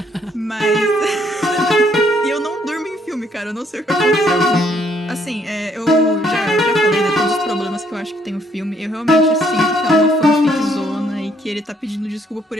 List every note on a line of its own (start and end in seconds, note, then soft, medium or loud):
0.60 0.74 G#4 medium
0.75 0.87 G#4 medium
0.87 1.44 G4 medium
1.42 1.57 F4 medium
1.58 1.68 F4 medium
1.70 1.93 G#4 medium
1.94 2.89 A#4 medium
3.90 4.00 F4 medium
4.00 4.13 G#4 medium
4.13 4.27 G4 medium
4.27 4.39 F4 medium
4.40 4.54 F4 medium
4.53 5.21 F3 medium
5.87 6.23 D#4 medium
6.24 6.32 F4 medium
6.33 6.46 G4 medium
6.47 6.57 G#4 medium
6.58 6.74 A#4 medium
6.75 6.89 G#4 medium
6.92 7.07 G4 medium
7.09 7.15 G4 medium
7.16 8.21 F4 medium
9.08 9.40 D#4 medium
9.41 9.57 F4 medium
9.59 9.89 F4 medium
9.89 10.19 D#4 medium
10.23 10.47 D4 medium
10.47 11.26 C4 medium